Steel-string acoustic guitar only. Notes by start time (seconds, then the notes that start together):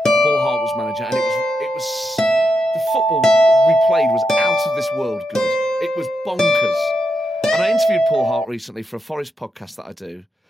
0.05 D5
1.12 C5
2.18 E5
3.24 E5
4.30 D5
5.35 C5
6.39 D5
7.44 E5
8.21 D5